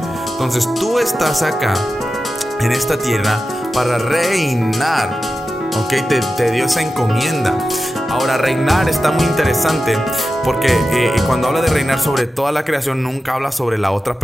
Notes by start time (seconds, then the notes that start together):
Already playing: E4 F#4 G#4
0.02 C#4 E4 G#4 D#5 E5, shaker
0.15 C#4, shaker
0.27 G#4, open hi-hat, shaker
0.40 shaker
0.51 E4, shaker
0.65 E4
0.76 G#4, open hi-hat, shaker
0.90 shaker
1.01 F#4 G#4, shaker
1.14 C#4
1.26 C#4, open hi-hat, shaker
1.40 shaker
1.44 B4
1.50 F#4 G#4, shaker
1.64 E4
1.75 C#4, open hi-hat, shaker
1.89 shaker
2.00 C#4 B4, shaker
2.13 C#4, shaker
2.25 G#4, open hi-hat, shaker
2.39 shaker
2.50 shaker
2.63 E4
2.75 G#4, open hi-hat, shaker
2.88 shaker
2.99 G#4, shaker
3.12 C#4
3.24 C#4, open hi-hat, shaker
3.38 shaker
3.49 F#4, shaker
3.62 E4
3.74 C#4, open hi-hat, shaker
3.87 shaker
3.98 C#4 E4 B4 F#5 G#5, shaker
4.11 C#4, shaker
4.23 G#4, open hi-hat, shaker
4.37 shaker
4.49 shaker
4.61 E4
4.73 G#4, open hi-hat, shaker
4.87 shaker
4.98 G#4, shaker
5.11 C#4
5.23 C#4, open hi-hat, shaker
5.36 shaker
5.47 F#4, shaker
5.60 E4
5.72 C#4, open hi-hat, shaker
5.86 shaker
5.97 C#4, shaker
6.10 C#4, shaker
6.22 G#4, open hi-hat, shaker
6.36 shaker
6.47 shaker
6.59 E4, shaker
6.71 G#4, open hi-hat, shaker
6.85 shaker
6.96 G#4, shaker
7.09 C#4
7.21 F#4 G#4, open hi-hat, shaker
7.34 shaker
7.46 E4, shaker
7.59 F#4
7.70 C#5, open hi-hat, shaker
7.84 shaker
7.95 C#4 E4 G#4 D#5 E5, shaker
8.08 C#4, muted conga, shaker
8.20 G#4, open hi-hat, shaker
8.34 shaker
8.45 E4, muted conga, shaker
8.58 E4
8.70 G#4, open hi-hat, low conga, shaker
8.83 high conga, shaker
8.94 F#4 G#4, muted conga, high conga, shaker
9.08 C#4
9.19 C#4 G#4, open hi-hat, high conga, shaker
9.33 muted conga, shaker
9.44 F#4, low conga, shaker
9.57 E4
9.69 C#4, open hi-hat, muted conga, shaker
9.83 shaker
9.94 C#4 G#4 C#5, shaker
10.07 C#4, muted conga, shaker
10.12 C#5
10.18 G#4 B4, open hi-hat, shaker
10.32 shaker
10.43 muted conga, high conga, shaker
10.56 E4
10.68 G#4, open hi-hat, low conga, shaker
10.81 high conga, shaker
10.92 G#4, muted conga, shaker
11.06 C#4
11.17 C#4, open hi-hat, low conga, shaker
11.30 muted conga, high conga, shaker
11.42 F#4, shaker
11.55 E4
11.67 C#4, open hi-hat, muted conga, high conga, low conga, shaker
11.81 shaker
11.92 C#4 E4 B4 F#5 G#5, shaker
12.05 C#4, muted conga, shaker
12.16 G#4, open hi-hat, shaker